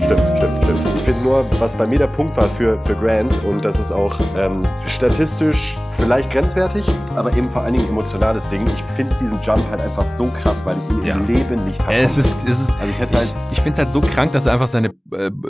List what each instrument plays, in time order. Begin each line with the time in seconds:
Already playing: picked electric bass C#2, clean electric guitar G#3 C#4 F4, steel-string acoustic guitar F4 C#5, soft synth lead D#5
0.00 steel-string acoustic guitar C#4
0.17 picked electric bass D#2, steel-string acoustic guitar D#3 F3 A#3 D#4 G4 D#5, clean electric guitar F3, kick, hi-hat pedal, ride
0.40 picked electric bass C#2, steel-string acoustic guitar A#3 D#4 G4 D#5, clean electric guitar G4, open hi-hat
0.62 picked electric bass D#2, steel-string acoustic guitar A#3 D#4 G4 D#5, clean electric guitar D#4, kick, snare
0.74 snare
0.85 picked electric bass G1, steel-string acoustic guitar A#3 D#4 G4 D#5, clean electric guitar F4, snare
0.96 clean electric guitar G4, snare
1.07 picked electric bass G#1, clean electric guitar C4 G#4, kick, crash
1.30 picked electric bass G#1, clean electric guitar D#4
1.52 picked electric bass G#1, clean electric guitar G#4, kick, snare, closed hi-hat
1.74 picked electric bass G#2, clean electric guitar C4
1.96 picked electric bass G#1, clean electric guitar G#4, kick, closed hi-hat
2.19 picked electric bass G#1, clean electric guitar D#4
2.40 picked electric bass G#1, clean electric guitar C4, kick, snare, closed hi-hat
2.63 picked electric bass C#2, clean electric guitar D#4
2.86 picked electric bass D#2, clean electric guitar F3 G4, kick, closed hi-hat
3.07 picked electric bass D#2, clean electric guitar D#4
3.19 clean electric guitar F4
3.30 picked electric bass D#2, clean electric guitar F4, kick, snare, closed hi-hat
3.41 clean electric guitar G4
3.52 picked electric bass D#3, clean electric guitar A#3
3.74 picked electric bass D#2, clean electric guitar G4, kick, closed hi-hat
3.97 picked electric bass D#2, clean electric guitar F4
4.19 picked electric bass D#2, clean electric guitar A#3, kick, snare, closed hi-hat
4.42 picked electric bass G1, clean electric guitar F4
4.64 picked electric bass G#1, clean electric guitar C4 G#4, kick, closed hi-hat
4.86 picked electric bass G#1, clean electric guitar D#4, open hi-hat
5.09 picked electric bass G#1, clean electric guitar G#4, kick, snare, closed hi-hat
5.31 picked electric bass G#2, clean electric guitar C4, open hi-hat
5.53 picked electric bass G#1, clean electric guitar G#4, kick, closed hi-hat
5.76 picked electric bass G#1, clean electric guitar D#4, open hi-hat
5.98 picked electric bass G#1, clean electric guitar C4, kick, snare, closed hi-hat
6.21 picked electric bass C2, clean electric guitar D#4, open hi-hat
6.43 picked electric bass C#2, clean electric guitar F3 G#4, kick, closed hi-hat
6.65 picked electric bass C#2, clean electric guitar F4, open hi-hat
6.87 picked electric bass C#2, clean electric guitar G#4, kick, snare, closed hi-hat
7.10 picked electric bass C#3, clean electric guitar A#3, open hi-hat
7.32 picked electric bass C#2, clean electric guitar G#4, kick, closed hi-hat
7.55 picked electric bass C#2, clean electric guitar F4, open hi-hat
7.76 picked electric bass C#2, clean electric guitar A#3, kick, snare, closed hi-hat
7.99 picked electric bass G1, clean electric guitar F4, open hi-hat
8.21 picked electric bass G#1, clean electric guitar C4 G#4, kick, closed hi-hat
8.44 picked electric bass G#1, clean electric guitar D#4, open hi-hat
8.66 picked electric bass G#1, clean electric guitar G#4, kick, snare, closed hi-hat
8.89 picked electric bass G#2, clean electric guitar C4, open hi-hat
9.10 picked electric bass G#1, clean electric guitar G#4, kick, closed hi-hat
9.33 picked electric bass G#1, clean electric guitar D#4, open hi-hat
9.55 picked electric bass G#1, clean electric guitar C4, kick, snare, closed hi-hat
9.78 picked electric bass C#2, clean electric guitar D#4, open hi-hat
10.01 picked electric bass D#2, clean electric guitar G3 G4, kick, closed hi-hat
10.23 picked electric bass D#2, clean electric guitar F4, open hi-hat
10.45 picked electric bass D#2, clean electric guitar G4, kick, snare, closed hi-hat
10.67 picked electric bass D#3, clean electric guitar A#3, open hi-hat
10.90 picked electric bass D#2, clean electric guitar F4, kick, closed hi-hat
11.02 clean electric guitar G4
11.12 picked electric bass D#2, clean electric guitar D#4, open hi-hat
11.24 clean electric guitar F4
11.34 picked electric bass D#2, clean electric guitar A#3, kick, snare, closed hi-hat
11.57 picked electric bass G1, clean electric guitar D#4, open hi-hat
11.69 clean electric guitar F4
11.79 picked electric bass G#1, clean electric guitar C4 G#4, kick, closed hi-hat
12.02 picked electric bass G#1, clean electric guitar D#4, open hi-hat
12.24 picked electric bass G#1, clean electric guitar G#4, kick, snare, closed hi-hat
12.46 picked electric bass G#2, clean electric guitar C4, open hi-hat
12.68 picked electric bass G#1, clean electric guitar G#4, kick, closed hi-hat
12.91 picked electric bass G#1, clean electric guitar D#4, open hi-hat
13.13 picked electric bass G#1, clean electric guitar C4, kick, snare, closed hi-hat
13.35 picked electric bass C2, clean electric guitar D#4, open hi-hat
13.58 picked electric bass C#2, clean electric guitar F3 G#4, kick, closed hi-hat
13.80 picked electric bass C#2, clean electric guitar F4, open hi-hat
14.03 picked electric bass C#2, clean electric guitar G#4, kick, snare, closed hi-hat
14.25 picked electric bass C#3, clean electric guitar A#3, open hi-hat
14.47 kick, crash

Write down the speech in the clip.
Stimmt, stimmt, stimmt. Ich finde nur, was bei mir der Punkt war für, für Grant, und das ist auch ähm, statistisch vielleicht grenzwertig, aber eben vor allen Dingen emotionales Ding. Ich finde diesen Jump halt einfach so krass, weil ich ihn ja. im Leben nicht habe. Es ist, es ist, also ich hätte halt. Ich, ich finde es halt so krank, dass er einfach seine äh,